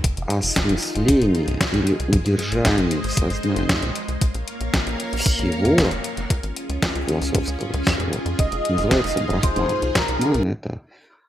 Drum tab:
HH |xxxxxxxxxxxxxxxx|xxxxxxxxxxxxxxxx|xxxxxxxxxxxxxxxx|xxxxxxxxxxxxxxxx|
SD |----o-------o---|----o-------o---|----o-------o---|----o-------o---|
BD |o---o---o---o---|o---o---o---o---|o---o---o---o---|o---o---o---o---|

HH |xxxxxxxxxxxxxxxx|
SD |----o-------o---|
BD |o---o---o---o---|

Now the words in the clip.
осмысление или удержание в сознании всего, философского всего, называется брахман. Брахман– это